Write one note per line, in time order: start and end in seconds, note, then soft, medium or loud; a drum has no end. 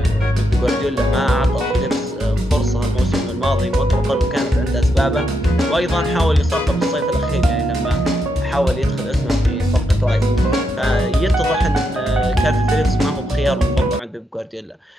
0.03 0.47 G#1 loud
0.03 13.99 B2 medium
0.03 4.92 F#3 medium
0.03 2.48 D#4 medium
0.03 9.85 A#4 medium
0.03 kick loud
0.03 closed hi-hat medium
0.20 0.29 F#4 medium
0.20 0.29 A#4 medium
0.20 0.29 C#5 medium
0.20 muted clean electric guitar stroke soft
0.36 0.49 G#3 medium
0.36 closed hi-hat medium
0.52 0.65 B1 medium
0.52 0.64 F#3 medium
0.52 0.63 D#4 medium
0.52 0.63 F#4 medium
0.52 0.63 B4 medium
0.52 kick medium
0.52 snare soft
0.52 closed hi-hat soft
0.67 0.76 F#4 medium
0.67 0.77 A#4 medium
0.67 0.77 C#5 loud
0.67 muted clean electric guitar stroke soft
0.67 snare loud
0.83 muted fingered electric bass stroke soft
0.83 closed hi-hat soft
0.96 1.12 G#1 loud
0.96 1.11 G#3 medium
0.96 2.49 A#3 medium
0.96 2.50 B3 soft
0.96 1.22 B3 loud
0.96 1.22 D#4 loud
0.96 2.51 F#4 medium
0.96 1.22 G#4 loud
0.96 1.29 C#5 loud
0.96 snare soft
0.96 closed hi-hat medium
1.13 1.25 F#3 medium
1.13 closed hi-hat soft
1.28 1.55 B1 loud
1.28 1.41 G#3 medium
1.28 1.50 B4 loud
1.28 kick medium
1.28 closed hi-hat medium
1.44 muted clean electric guitar stroke soft
1.44 kick medium
1.44 closed hi-hat soft
1.50 1.70 G#4 medium
1.58 1.69 D#4 medium
1.58 1.69 F#4 medium
1.58 1.69 B4 medium
1.58 closed hi-hat medium
1.70 1.91 B4 medium
1.75 1.87 F#3 medium
1.75 kick medium
1.75 snare soft
1.75 closed hi-hat soft
1.90 2.79 G#4 medium
1.90 muted clean electric guitar stroke soft
1.90 snare loud
2.07 closed hi-hat soft
2.20 2.37 G#1 medium
2.20 2.34 G#3 medium
2.20 closed hi-hat medium
2.37 2.51 G1 medium
2.37 2.48 F#3 medium
2.37 closed hi-hat medium
2.51 2.92 G#1 loud
2.51 2.79 A#3 medium
2.51 4.93 B3 medium
2.51 4.95 C#4 medium
2.51 4.94 F#4 medium
2.51 kick loud
2.51 closed hi-hat medium
2.68 muted clean electric guitar stroke soft
2.82 2.95 G#3 medium
2.82 closed hi-hat medium
2.98 3.11 F#1 medium
2.98 3.10 F#3 medium
2.98 kick medium
2.98 snare soft
2.98 closed hi-hat soft
3.12 3.26 F#3 medium
3.12 snare loud
3.29 muted fingered electric bass stroke soft
3.29 closed hi-hat soft
3.43 3.58 F#1 medium
3.43 3.75 C#5 loud
3.43 muted clean electric guitar stroke soft
3.43 closed hi-hat medium
3.59 3.71 F#3 medium
3.59 closed hi-hat soft
3.73 4.01 G#1 loud
3.73 3.95 B4 loud
3.73 muted clean electric guitar stroke soft
3.73 kick medium
3.73 closed hi-hat medium
3.90 4.02 G#3 medium
3.90 4.15 G#4 loud
3.90 kick loud
3.90 closed hi-hat soft
4.04 4.18 G#3 medium
4.04 closed hi-hat medium
4.14 4.35 B4 medium
4.21 kick medium
4.21 snare soft
4.21 closed hi-hat soft
4.34 5.23 G#4 medium
4.34 muted clean electric guitar stroke soft
4.34 snare loud
4.52 4.65 B1 medium
4.52 4.64 B3 medium
4.52 kick medium
4.52 closed hi-hat soft
4.66 4.81 B1 medium
4.66 4.79 B3 medium
4.66 closed hi-hat medium
4.83 4.95 C2 medium
4.83 kick loud
4.83 closed hi-hat medium
4.96 5.38 C#2 loud
4.96 9.86 F3 medium
4.96 7.39 A#3 medium
4.96 7.39 B3 medium
4.96 13.99 D#4 medium
4.96 7.39 D#4 medium
4.96 7.39 F4 medium
4.96 kick loud
4.96 closed hi-hat medium
5.13 5.23 G#4 medium
5.13 5.22 A#4 medium
5.13 5.23 C#5 medium
5.13 muted clean electric guitar stroke soft
5.13 closed hi-hat soft
5.28 5.41 G#3 medium
5.28 closed hi-hat medium
5.44 5.57 D#2 loud
5.44 5.56 F3 medium
5.44 5.56 F4 medium
5.44 5.56 G#4 medium
5.44 5.56 B4 medium
5.44 kick medium
5.44 snare soft
5.44 closed hi-hat soft
5.59 5.69 G#4 medium
5.59 5.68 A#4 loud
5.59 5.68 C#5 medium
5.59 muted clean electric guitar stroke soft
5.59 snare loud
5.74 muted fingered electric bass stroke soft
5.74 closed hi-hat soft
5.88 6.04 C#2 loud
5.88 6.03 G#3 medium
5.88 6.14 D#4 medium
5.88 6.14 F4 loud
5.88 6.14 G#4 loud
5.88 snare soft
5.88 closed hi-hat medium
6.04 6.17 F3 medium
6.04 closed hi-hat soft
6.20 6.47 D#2 medium
6.20 6.33 G#3 medium
6.20 kick medium
6.20 closed hi-hat medium
6.36 muted clean electric guitar stroke soft
6.36 kick loud
6.50 6.61 F4 medium
6.50 6.61 G#4 loud
6.50 6.60 B4 loud
6.50 closed hi-hat medium
6.67 6.79 F3 medium
6.67 kick medium
6.67 snare soft
6.67 closed hi-hat soft
6.81 7.01 B4 medium
6.81 muted clean electric guitar stroke soft
6.81 snare loud
6.98 closed hi-hat soft
7.02 7.24 B4 medium
7.12 7.30 C#2 medium
7.12 7.26 G#3 medium
7.12 closed hi-hat medium
7.23 7.44 D#5 medium
7.29 7.42 C2 medium
7.29 7.41 F3 medium
7.29 closed hi-hat soft
7.43 7.85 C#2 loud
7.43 8.31 A#3 medium
7.43 8.32 B3 medium
7.43 8.32 D#4 medium
7.43 8.32 F4 medium
7.43 7.82 F5 loud
7.43 kick loud
7.43 closed hi-hat medium
7.59 muted clean electric guitar stroke soft
7.59 closed hi-hat soft
7.75 7.88 G#3 medium
7.75 closed hi-hat medium
7.85 8.27 D#5 loud
7.91 8.03 C#2 medium
7.91 8.02 F3 medium
7.91 kick medium
7.91 snare soft
7.91 closed hi-hat soft
8.06 8.19 F3 medium
8.06 snare loud
8.22 muted fingered electric bass stroke soft
8.22 closed hi-hat soft
8.26 9.76 C#5 medium
8.36 8.50 C#2 loud
8.36 muted clean electric guitar stroke soft
8.36 closed hi-hat medium
8.52 8.64 F3 medium
8.52 closed hi-hat soft
8.67 muted clean electric guitar stroke soft
8.67 kick medium
8.67 closed hi-hat medium
8.83 8.96 C#3 medium
8.83 8.95 G#3 medium
8.83 kick medium
8.83 closed hi-hat soft
8.98 9.11 G#3 medium
8.98 closed hi-hat medium
9.14 9.27 C#3 medium
9.14 kick medium
9.14 snare soft
9.14 closed hi-hat soft
9.28 9.42 G#1 medium
9.28 muted clean electric guitar stroke soft
9.28 snare loud
9.45 9.57 B3 medium
9.45 kick medium
9.59 9.76 F#1 medium
9.59 9.73 B3 medium
9.59 open hi-hat medium
9.76 9.88 G1 medium
9.76 kick loud
9.76 closed hi-hat medium
9.90 10.32 G#1 loud
9.90 13.99 F#3 medium
9.90 13.99 G#3 medium
9.90 kick loud
9.90 closed hi-hat medium
10.06 10.15 F#4 medium
10.06 10.15 A#4 medium
10.06 10.15 C#5 medium
10.06 muted clean electric guitar stroke soft
10.20 10.35 G#3 medium
10.20 10.62 A#3 medium
10.20 10.63 B3 soft
10.20 10.63 F#4 medium
10.20 10.33 B4 medium
10.20 closed hi-hat medium
10.37 10.50 B1 medium
10.37 10.50 F#3 medium
10.37 10.49 D#4 medium
10.37 10.49 F#4 medium
10.37 10.48 B4 medium
10.37 kick medium
10.37 snare soft
10.37 closed hi-hat medium
10.45 10.52 C5 medium
10.51 10.61 F#4 medium
10.51 10.61 A#4 medium
10.51 10.61 C#5 loud
10.51 10.94 C#5 medium
10.51 muted clean electric guitar stroke soft
10.51 snare loud
10.68 muted fingered electric bass stroke soft
10.68 closed hi-hat soft
10.81 10.97 G#1 loud
10.81 10.96 G#3 medium
10.81 11.07 B3 medium
10.81 11.07 D#4 medium
10.81 11.07 G#4 loud
10.81 snare soft
10.81 closed hi-hat medium
10.93 11.02 D5 medium
10.99 11.11 F#3 medium
10.99 closed hi-hat soft
11.14 11.41 B1 loud
11.14 11.27 G#3 medium
11.14 11.35 D#5 medium
11.14 kick medium
11.14 closed hi-hat medium
11.30 muted clean electric guitar stroke soft
11.30 kick loud
11.30 closed hi-hat soft
11.34 11.53 F#5 loud
11.43 11.53 D#4 medium
11.43 11.53 F#4 medium
11.43 11.53 B4 loud
11.43 closed hi-hat medium
11.54 11.76 G#5 loud
11.61 11.74 G#1 medium
11.61 11.73 F#3 medium
11.61 kick medium
11.61 snare soft
11.61 closed hi-hat soft
11.75 11.84 F#5 loud
11.75 muted clean electric guitar stroke soft
11.75 snare loud
11.92 12.17 D#5 loud
11.92 closed hi-hat soft
12.06 12.21 G#1 medium
12.06 12.19 G#3 medium
12.06 closed hi-hat medium
12.16 12.38 F#5 loud
12.22 12.36 G1 medium
12.22 12.34 F#3 medium
12.22 closed hi-hat soft
12.36 12.79 G#1 loud
12.36 13.26 A#3 medium
12.36 13.26 B3 medium
12.36 13.26 F#4 medium
12.36 12.69 G#5 loud
12.36 kick loud
12.36 closed hi-hat loud
12.53 muted clean electric guitar stroke soft
12.53 closed hi-hat soft
12.68 12.81 G#3 medium
12.68 13.32 F#5 loud
12.68 closed hi-hat medium
12.85 12.98 G#1 loud
12.85 12.97 F#3 medium
12.85 kick medium
12.85 snare soft
12.85 closed hi-hat soft
13.00 13.13 F#3 medium
13.00 snare loud
13.15 muted fingered electric bass stroke soft
13.15 closed hi-hat soft
13.30 13.45 B1 medium
13.30 13.62 D5 medium
13.30 muted clean electric guitar stroke soft
13.30 closed hi-hat medium
13.46 13.59 F#3 medium
13.46 closed hi-hat soft
13.61 13.88 C#2 loud
13.61 13.89 A#3 medium
13.61 13.89 B3 soft
13.61 13.89 F#4 medium
13.61 13.82 C#5 medium
13.61 muted clean electric guitar stroke soft
13.61 kick medium
13.61 closed hi-hat medium
13.77 13.90 G#3 medium
13.77 kick loud
13.77 closed hi-hat soft
13.82 13.99 B4 medium
13.91 13.99 G#3 medium
13.91 closed hi-hat medium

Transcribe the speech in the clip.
بيب جوارديولا ما أعطى فيليبس فرصة الموسم الماضي مطلقا وكانت عنده أسبابه. وأيضا حاول يصرفه بالصيف الأخير يعني لما حاول يدخل اسمه في صفقة رايس فيتضح إن كالفين فيليبس ما هو بخيار مفضل عند بيب جوارديولا.